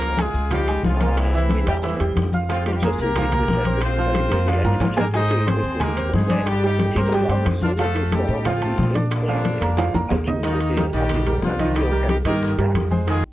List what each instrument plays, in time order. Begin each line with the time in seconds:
Already playing: upright bass C#2, upright piano F3 F4 F5, horn section A#3 F4 A#4
0.01 high conga, high timbale, maracas
0.17 upright piano G#3 G#4 G#5, horn section G#3 F4 G#4, high bongo, high conga, high timbale, maracas
0.34 upright bass C#2, high conga, maracas
0.51 upright piano F3 F4 F5, horn section G3 D#4 G4, high bongo, high conga, low conga, high timbale, maracas
0.67 upright piano G#3 G#4 G#5, high conga, high timbale, maracas
0.83 upright bass C2, horn section F3 C#4 F4, high bongo, low bongo, high conga, maracas
1.00 upright piano A#3 A#4 A#5, high conga, high timbale, maracas
1.17 horn section E3 C4 E4, high bongo, high conga, high timbale, maracas
1.34 upright piano E3 E4 E5, horn section E3 C4 E4, high bongo, high conga, maracas
1.49 high bongo, high conga, high timbale, maracas
1.66 upright bass E2, upright piano G3 G4 G5, horn section G3 E4 G4, high bongo, high conga, high timbale, maracas
1.82 upright piano E3 E4 E5, horn section E3 C4 E4, high bongo, high conga, maracas
2.00 upright bass E2, upright piano G3 G4 G5, high conga, high timbale, maracas
2.16 upright bass F2, high bongo, low bongo, high conga, high timbale, maracas
2.32 upright piano F4 F5 F6, high bongo, high conga, maracas
2.49 upright piano F3 F4 F5, horn section F3 C4 F4, high bongo, high timbale, maracas
2.66 horn section G3 D#4 G4, high conga, high timbale, maracas
2.72 horn section F3 G3 D#4 F4 G4
2.82 horn section G#3 F4 G#4, upright piano A#3 A#4 A#5, high bongo, high conga, high timbale, maracas
2.99 upright bass C2, horn section A#3 G4 A#4, high conga, maracas
3.16 upright piano F3 F4 F5, high bongo, high conga, low conga, high timbale, maracas
3.32 upright piano A#3 A#4 A#5, high conga, low conga, high timbale, maracas
3.48 upright bass A#1, high bongo, low bongo, high conga, maracas
3.65 upright piano C4 C5 C6, high conga, high timbale, maracas
3.81 horn section C4 F4 C5, high bongo, high conga, high timbale, maracas
3.97 upright piano F3 F4 F5, high bongo, high conga, maracas
4.14 high bongo, high conga, high timbale, maracas
4.31 upright bass F2, upright piano A#3 A#4 A#5, high bongo, high conga, high timbale, maracas
4.48 upright piano F3 F4 F5, horn section F3 D4 F4, high bongo, high conga, maracas
4.64 upright bass G2, upright piano A#3 A#4 A#5, high conga, high timbale, maracas
4.80 upright bass G#2, high bongo, low bongo, high conga, high timbale, maracas
4.97 horn section A#3 G4 A#4, upright piano G#4 G#5 G#6, high bongo, high conga, low timbale, maracas
5.14 upright piano G#3 G#4 G#5, horn section D#4 C5 D#5, high bongo, high conga, high timbale, maracas
5.30 high conga, high timbale, maracas
5.47 upright piano C4 C5 C6, horn section C4 G#4 C5, high bongo, high conga, high timbale, maracas
5.62 upright bass D#2, high conga, maracas
5.80 upright piano G#3 G#4 G#5, horn section A#3 G4 A#4, high bongo, high conga, low conga, high timbale, maracas
5.96 upright piano C4 C5 C6, high conga, high timbale, maracas
6.13 upright bass G2, horn section G#3 D#4 G#4, high bongo, low bongo, high conga, maracas
6.30 upright piano D4 D5 D6, high conga, high timbale, maracas
6.46 horn section G3 D4 G4, high bongo, high conga, high timbale, maracas
6.63 upright piano G3 G4 G5, horn section G3 D#4 G4, high bongo, maracas
6.79 high bongo, high conga, high timbale, maracas
6.95 upright bass G2, horn section A#3 G4 A#4, upright piano C4 C5 C6, high bongo, high timbale, maracas
7.11 upright piano G3 G4 G5, horn section G3 D4 G4, high bongo, high conga, maracas
7.28 upright bass G2, upright piano C4 C5 C6, high conga, high timbale, maracas
7.45 upright bass F2, high bongo, low bongo, high conga, high timbale, maracas
7.61 horn section D3 A#3 D4, upright piano F4 F5 F6, high bongo, high conga, maracas
7.77 upright piano F3 F4 F5, horn section A3 F4 A4, high bongo, high conga, high timbale, maracas
7.94 high conga, high timbale, maracas
8.11 horn section G3 D#4 G4, upright piano A3 A4 A5, high bongo, high conga, high timbale, maracas
8.28 upright bass A2, high conga, maracas
8.44 upright piano F3 F4 F5, horn section F3 C4 F4, high bongo, high conga, low conga, high timbale, maracas
8.61 upright piano A3 A4 A5, high conga, high timbale, maracas
8.78 upright bass A#2, high bongo, low bongo, high conga, maracas
8.94 upright piano D4 D5 D6, high conga, high timbale, maracas
9.11 horn section D3 A#3 D4, high bongo, high conga, high timbale, maracas
9.28 upright piano F3 F4 F5, high bongo, high conga, maracas
9.44 high bongo, high conga, high timbale, maracas
9.61 upright bass F2, upright piano A#3 A#4 A#5, high bongo, high conga, high timbale, maracas
9.77 upright piano F3 F4 F5, high bongo, high conga, high timbale, maracas
9.94 upright bass F2, upright piano A#3 A#4 A#5, high conga, high timbale, maracas
10.10 upright bass D#2, high bongo, low bongo, high conga, low timbale, maracas
10.26 upright piano D#4 D#5 D#6, high bongo, low conga, low timbale, maracas
10.43 upright piano D#3 D#4 D#5, horn section D#3 A#3 D#4, high bongo, high conga, high timbale, maracas
10.60 high conga, high timbale, maracas
10.77 horn section D#3 A#3 D#4, upright piano G3 G4 A#4, high bongo, high conga, high timbale, maracas
10.93 upright bass A#1, upright piano D#3 D#4 D#5, horn section G3 D#4 G4, high conga, maracas
11.09 high bongo, high conga, low conga, high timbale, maracas
11.26 upright piano G3 G4 A#4, high conga, low conga, high timbale, maracas
11.42 upright bass C2, horn section F3 D4 F4, high bongo, low bongo, high conga, maracas
11.59 upright piano D#3 D#4 D#5, high conga, high timbale, maracas
11.75 horn section G3 D#4 G4, high bongo, high conga, high timbale, maracas
11.91 upright piano G3 G4 A#4, high bongo, high conga, maracas
12.08 horn section G3 D#4 G4, high bongo, high conga, high timbale, maracas
12.24 upright bass G2, upright piano D#3 D#4 D#5, horn section A#3 G4 A#4, high bongo, high conga, high timbale, maracas
12.41 high bongo, high conga, maracas
12.58 upright bass G2, upright piano G3 G4 A#4, high conga, high timbale, maracas
12.74 upright bass F2, high bongo, low bongo, high conga, high timbale, maracas
12.91 upright piano G#3 G#4 C5, high bongo, high conga, maracas
13.07 upright piano D#3 D#4 D#5, horn section G#3 F4 G#4, high bongo, high conga, high timbale, maracas